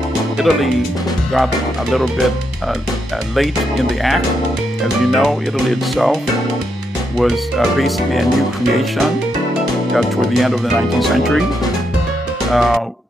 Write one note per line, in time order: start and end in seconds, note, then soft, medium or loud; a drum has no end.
0.00 0.14 D2 medium
0.00 0.33 C4 medium
0.00 0.33 D4 medium
0.00 0.33 E4 medium
0.00 0.33 F4 medium
0.00 0.33 A4 medium
0.00 ride soft
0.15 0.48 A2 medium
0.15 kick soft
0.15 snare medium
0.15 hi-hat pedal medium
0.15 ride medium
0.37 0.50 E4 medium
0.37 0.50 E5 medium
0.37 ride soft
0.49 0.61 G2 medium
0.49 0.69 B3 medium
0.49 0.69 D4 medium
0.49 1.03 D4 medium
0.49 0.69 F4 soft
0.49 0.69 G4 medium
0.49 0.69 G#4 medium
0.49 1.03 D5 medium
0.49 kick soft
0.49 ride medium
0.61 0.72 F2 medium
0.71 0.83 D2 medium
0.71 ride soft
0.84 1.17 F2 medium
0.84 hi-hat pedal medium
0.95 snare medium
1.06 snare medium
1.17 1.50 C2 medium
1.17 kick medium
1.17 crash medium
1.38 ride soft
1.52 1.85 D2 medium
1.52 1.71 A#3 medium
1.52 1.71 D4 medium
1.52 1.71 D#4 medium
1.52 1.71 F4 medium
1.52 1.71 G4 medium
1.52 kick soft
1.52 snare medium
1.52 hi-hat pedal soft
1.52 ride medium
1.64 snare soft
1.74 snare soft
1.74 ride soft
1.86 2.19 D#2 medium
1.86 2.08 A4 medium
1.86 kick soft
1.86 ride medium
2.07 2.21 A#4 medium
2.07 ride soft
2.20 2.53 C2 medium
2.20 2.42 C5 loud
2.20 kick soft
2.20 snare medium
2.20 hi-hat pedal medium
2.20 ride medium
2.41 ride soft
2.53 2.87 F1 medium
2.53 kick soft
2.53 ride medium
2.75 ride soft
2.87 3.08 A1 medium
2.87 kick soft
2.87 snare medium
2.87 hi-hat pedal medium
2.87 ride medium
3.09 3.15 A1 soft
3.09 ride soft
3.21 3.55 B1 medium
3.21 kick soft
3.21 ride medium
3.43 ride medium
3.55 3.89 C#2 medium
3.55 3.90 A3 medium
3.55 3.90 C#4 medium
3.55 3.90 D#4 medium
3.55 3.91 F4 medium
3.55 3.90 G#4 medium
3.55 kick soft
3.55 snare medium
3.55 hi-hat pedal medium
3.55 ride medium
3.77 ride medium
3.89 4.22 A#1 medium
3.89 kick soft
3.89 ride medium
4.10 4.56 A#3 medium
4.10 4.56 C4 medium
4.10 4.56 D4 medium
4.10 4.56 F4 medium
4.10 4.56 A4 medium
4.10 ride medium
4.24 4.57 D2 medium
4.24 kick soft
4.24 snare medium
4.24 hi-hat pedal medium
4.24 ride medium
4.45 ride soft
4.57 4.90 A2 medium
4.57 4.79 A#4 medium
4.57 kick soft
4.57 ride medium
4.79 4.92 C5 medium
4.79 ride soft
4.91 5.25 G2 medium
4.91 5.14 D5 medium
4.91 kick soft
4.91 snare medium
4.91 hi-hat pedal medium
4.91 ride medium
5.13 5.25 A3 medium
5.13 5.25 C4 medium
5.13 5.25 D#4 medium
5.13 5.25 G4 medium
5.13 5.25 A4 medium
5.13 ride soft
5.24 5.58 A2 medium
5.24 kick soft
5.24 ride medium
5.46 ride soft
5.59 5.92 C3 medium
5.59 kick soft
5.59 snare medium
5.59 hi-hat pedal medium
5.59 ride medium
5.81 snare medium
5.81 ride soft
5.93 6.27 D3 medium
5.93 kick soft
5.93 ride medium
6.14 ride medium
6.27 6.61 A#2 medium
6.27 6.62 A#3 medium
6.27 6.62 C4 medium
6.27 6.62 D4 medium
6.27 6.62 F#4 medium
6.27 6.62 A4 medium
6.27 kick soft
6.27 snare medium
6.27 hi-hat pedal medium
6.27 ride medium
6.50 ride medium
6.61 6.95 G2 medium
6.61 kick soft
6.61 ride medium
6.83 ride soft
6.95 7.29 C2 medium
6.95 kick soft
6.95 snare medium
6.95 hi-hat pedal medium
6.95 ride medium
7.17 ride soft
7.29 7.63 D2 medium
7.29 7.52 A#4 medium
7.29 kick soft
7.29 ride medium
7.52 7.64 C5 medium
7.52 ride soft
7.64 7.97 F2 medium
7.64 7.97 G3 medium
7.64 7.98 A#3 medium
7.64 7.97 D4 medium
7.64 7.98 F4 medium
7.64 7.98 A4 medium
7.64 7.78 D5 medium
7.64 kick soft
7.64 snare medium
7.64 hi-hat pedal medium
7.64 ride medium
7.86 ride soft
7.98 8.31 E2 medium
7.98 8.50 G3 medium
7.98 8.50 B3 medium
7.98 8.50 D4 medium
7.98 8.50 E4 medium
7.98 8.50 F#4 medium
7.98 kick soft
7.98 ride medium
8.20 snare soft
8.20 ride soft
8.32 8.52 G2 medium
8.32 kick soft
8.32 snare medium
8.32 hi-hat pedal medium
8.32 ride medium
8.44 snare soft
8.53 8.60 G2 soft
8.53 snare soft
8.53 ride soft
8.66 8.99 A2 medium
8.66 8.86 G3 medium
8.66 8.86 A#3 medium
8.66 8.86 C#4 medium
8.66 8.86 E4 medium
8.66 8.86 A4 medium
8.66 8.88 C#5 medium
8.66 kick soft
8.66 ride medium
8.87 9.00 E4 soft
8.87 ride soft
9.00 9.33 A#2 medium
9.00 9.21 G4 medium
9.00 kick soft
9.00 snare medium
9.00 hi-hat pedal medium
9.00 ride medium
9.21 9.34 A#4 medium
9.21 ride soft
9.34 9.67 D3 medium
9.34 10.29 F#3 medium
9.34 10.29 B3 medium
9.34 10.29 D4 medium
9.34 10.29 E4 medium
9.34 10.29 A4 medium
9.34 9.56 B4 medium
9.34 kick soft
9.34 ride medium
9.56 9.63 E5 loud
9.56 ride soft
9.68 10.01 B2 medium
9.68 kick soft
9.68 snare medium
9.68 hi-hat pedal medium
9.68 ride medium
9.90 ride soft
10.03 10.35 G#2 medium
10.03 kick soft
10.03 ride medium
10.24 ride soft
10.36 10.69 A2 medium
10.36 kick soft
10.36 snare medium
10.36 hi-hat pedal medium
10.36 ride medium
10.58 ride soft
10.70 11.03 F2 medium
10.70 11.38 G#3 medium
10.70 11.38 B3 soft
10.70 11.38 D#4 medium
10.70 11.38 F4 medium
10.70 11.38 G#4 medium
10.70 10.92 D#5 medium
10.70 kick soft
10.70 ride medium
10.92 11.04 B4 medium
10.92 snare soft
10.92 ride soft
11.04 11.37 D#2 medium
11.04 11.26 C#5 medium
11.04 kick soft
11.04 snare medium
11.04 hi-hat pedal medium
11.04 ride medium
11.25 11.38 D#5 loud
11.25 ride soft
11.37 11.70 A#1 medium
11.37 11.60 D5 medium
11.37 snare soft
11.50 snare medium
11.60 11.72 F4 medium
11.60 snare medium
11.72 12.05 F2 medium
11.72 11.94 G#4 medium
11.72 snare medium
11.72 hi-hat pedal medium
11.94 12.06 C5 medium
11.94 kick medium
11.94 crash medium
12.06 12.25 D#2 medium
12.06 12.27 C#5 medium
12.06 kick soft
12.27 12.33 D#2 soft
12.27 12.40 C5 medium
12.27 ride soft
12.40 12.73 A#1 medium
12.40 12.61 A#4 medium
12.40 kick soft
12.40 snare medium
12.40 hi-hat pedal medium
12.40 ride medium
12.61 12.77 F#4 medium
12.61 snare soft
12.61 ride soft